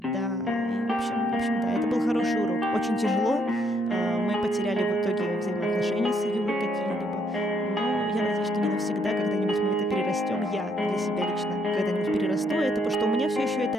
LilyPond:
\new Staff \with { instrumentName = "Clean electric guitar" } { \clef bass \time 4/4 \key f \minor \tempo 4 = 70 c8 bes8 g'8 bes8 ees8 bes8 g'8 c'8 | bes,8 aes8 aes'8 aes8 f8 aes8 aes'8 des'8 | f,8 aes8 aes'8 aes8 ees8 aes8 aes'8 c'8 | f,8 aes8 aes'8 aes8 ees8 aes8 aes'8 c'8 | }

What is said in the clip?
да. И, в общем, в общем, да, это был хороший урок. Очень тяжело. А, мы потеряли в итоге взаимоотношения с Юрой какие-либо, но я надеюсь, что не навсегда, когда-нибудь мы это перерастем. Я для себя лично когда-нибудь перерасту это, потому что у меня все еще это